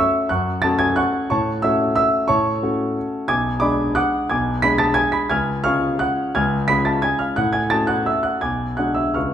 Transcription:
grand piano
Already playing: A3 C#4 F#4 E6
0.00 E5 C#6
0.29 F#2 F#5 C#6 F#6
0.62 A3 C#4 F#4 A5 A6
0.79 G#5 G#6
0.96 F#5 C#6 F#6
1.30 A2 C#5 A5 C#6
1.62 A3 C#4 F#4 E5 E6
1.96 E5 E6
2.28 A2 C#5 A5 C#6
2.63 A3 C#4 F#4
3.28 B1 G#5 D6 G#6
3.60 G#3 D4 G#4 D5 B5 D6
3.95 F#5 D6 F#6
4.30 B1 G#5 D6 G#6
4.62 G#3 D4 G#4 B5 B6
4.78 A5 A6
4.94 G#5 G#6
5.12 B5 B6
5.30 C#2 G#5 F6 G#6
5.64 G#3 C#4 F4 F5 C#6 F6
5.99 F#5 F#6
6.35 C#2 G#5 F6 G#6
6.68 G#3 C#4 F4 B5 B6
6.85 A5 A6
7.02 G#5 G#6
7.19 F5 F6
7.36 A2 F#5 F#6
7.53 G#5 G#6
7.70 A3 C#4 F#4 A5 A6
7.87 F#5 F#6
8.06 E5 E6
8.23 F#5 F#6
8.41 B1 G#5 D6 G#6
8.77 G#3 D4 F#4 F#5 F#6
8.95 E5 E6
9.14 C#2 G#3 C#4 B4 F5 C#6 F6

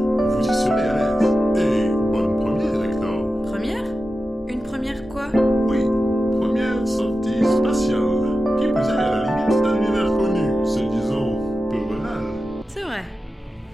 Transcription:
synth keys
Already playing: A3 C4 D4 F#4 C5
0.19 D5
0.49 F#5
0.71 E5
1.01 D5
1.20 A3 D4 E4 G4 C5
5.34 A3 C4 E4 G4 C5
7.41 A3 C4 D4 F4 C5
7.50 F#4
8.46 D5
8.76 E5
8.98 F#5
9.28 A5
9.48 A3 D4 E4 G4 C5

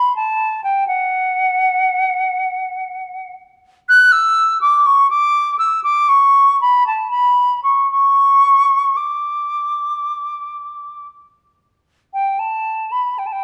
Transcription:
flute
Already playing: B5
0.16 A5
0.64 G5
0.87 F#5
3.89 F#6
4.12 E6
4.61 D6
4.86 C#6
5.10 D6
5.59 E6
5.84 D6
6.09 C#6
6.61 B5
6.87 A5
7.11 B5
7.63 C#6
7.91 C#6
8.97 D6
12.13 G5
12.39 A5
12.92 B5
13.18 G5
13.26 A5
13.32 G5

